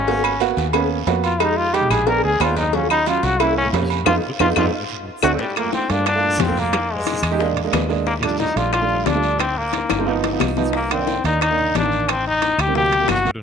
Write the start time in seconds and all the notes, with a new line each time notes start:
Already playing: G#1 C#4
0.07 A#3 B3 F#4, cowbell, long guiro
0.24 low agogo, claves
0.40 A#3 B3 F#4, cowbell, low timbale, low agogo, short guiro
0.57 D#2, cowbell, short guiro
0.73 A#3 B3 C#4, cowbell, low agogo, long guiro, claves
1.07 F2 A#3 B3 F#4, cowbell, low timbale, low agogo, short guiro
1.24 F4, low agogo, short guiro
1.40 G#3 D#4 G4, cowbell, low agogo, long guiro, claves
1.57 F4
1.73 G#3 D#4 G4, cowbell, low timbale, low agogo, short guiro
1.90 A#1 G#4, cowbell, low agogo, short guiro, claves
2.07 B3 D4 G#4 A#4, cowbell, long guiro
2.24 D2 G#4
2.40 D#2 B3 D4 F4 G#4, cowbell, low timbale, low agogo, short guiro, claves
2.57 D#4, cowbell, short guiro
2.73 F#3 C#4 F4, cowbell, long guiro
2.90 D#4, low agogo, claves
3.06 F#3 C#4 F4, cowbell, low timbale, low agogo, short guiro
3.23 C2 F#4, cowbell, short guiro
3.40 A#3 C#4 E4, cowbell, low agogo, long guiro, claves
3.58 C#4
3.73 F2 A#3 C#4 G4, cowbell, low timbale, low agogo, short guiro
3.90 low agogo, short guiro
4.06 F2 B3 D#4 F4, cowbell, high timbale, long guiro, claves
4.39 F2 B3 D#4 F4, cowbell, high timbale, long guiro, claves
4.56 F2 B3 D#4 F4, cowbell, high timbale, long guiro, claves
5.23 D2 A3 C4 D4 F#4, cowbell, high timbale, long guiro, claves
5.39 G3, high bongo, long guiro
5.56 A3 A#3 F4, high bongo, high timbale, claves
5.73 C4, high bongo, short guiro
5.89 G2 A3 A#3 D4 F4, high bongo, high timbale, short guiro
6.06 D4, high bongo, high timbale, long guiro, claves
6.15 A3 A#3 F4
6.23 high bongo
6.39 F2 C4, high bongo, low bongo, high timbale, short guiro
6.48 A3 A#3 F4
6.57 A#3, short guiro
6.73 high bongo, high timbale, long guiro, claves
6.93 G#3
7.07 high bongo, high timbale, short guiro
7.22 E2, high timbale, short guiro, claves
7.31 G#3 D#4 G4
7.39 G#3 A#3 D4, high bongo, long guiro
7.57 high bongo, high timbale
7.64 G#3 A#3 D4
7.73 D#2 B4, high bongo, low bongo, high timbale, low timbale, short guiro, claves
7.89 G#3 A#3 D4, high bongo, short guiro
8.07 A#3, high bongo, long guiro
8.22 F3 G3 A3 D4, high bongo, high timbale, claves
8.40 D#4, high bongo, short guiro
8.55 A#1 F3 G3 A3 D4 F4, high bongo, high timbale, short guiro
8.73 F4, high bongo, high timbale, long guiro, claves
8.81 F3 G3 A3 D4
8.89 high bongo
9.06 D2 D4, high bongo, low bongo, high timbale, low timbale, short guiro
9.14 F3 G3 A3 D4
9.23 short guiro
9.39 C4, high bongo, high timbale, long guiro, claves
9.58 A#3
9.73 high bongo, high timbale, short guiro
9.89 G1, high bongo, high timbale, short guiro, claves
9.98 F3 G#3 C4
10.07 F3 B3 D#4, long guiro
10.24 high bongo, high timbale
10.32 F3 B3 D#4
10.40 C2, low bongo, high timbale, short guiro, claves
10.57 F3 B3 D#4, low bongo, short guiro
10.73 A#3, high bongo, long guiro
10.90 D#3 A#3 C4 D4, high bongo, high timbale, claves
11.07 high bongo, short guiro
11.24 D#2 D#3 A#3 D4 D#4, high bongo, high timbale, short guiro
11.41 D#4, high bongo, high timbale, long guiro, claves
11.50 D#3 A#3 D4
11.59 high bongo
11.75 A1 D4, high bongo, low bongo, high timbale, short guiro
11.83 D#3 A#3 D4
11.92 short guiro
12.09 C4, high bongo, high timbale, long guiro, claves
12.27 D#4
12.42 high bongo, high timbale, short guiro
12.58 D2 G4, high bongo, high timbale, short guiro, claves
12.67 D#3 G3 C4
12.74 C3 F#3 A#3 G4, high bongo, long guiro
12.91 high bongo, high timbale
12.99 C3 F#3 A#3
13.08 G1 F#4, high bongo, low bongo, high timbale, short guiro, claves
13.25 C3 F#3 A#3, high bongo, short guiro